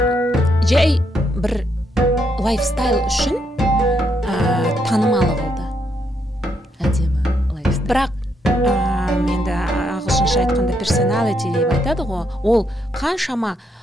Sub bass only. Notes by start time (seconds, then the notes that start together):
0.34 E2
1.16 A1
1.96 A1
3.59 A1
4.39 A2
5.21 G1
6.83 C2
7.64 G1
8.46 A1
10.09 A1
10.90 A2
11.71 G1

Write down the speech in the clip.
жай бір лайфстайл үшін ә, танымалы қылды әдемі лайфстайл. Бірақ ә, енді ағылшынша айтқанда персоналити деп айтады ғой. Ол қаншама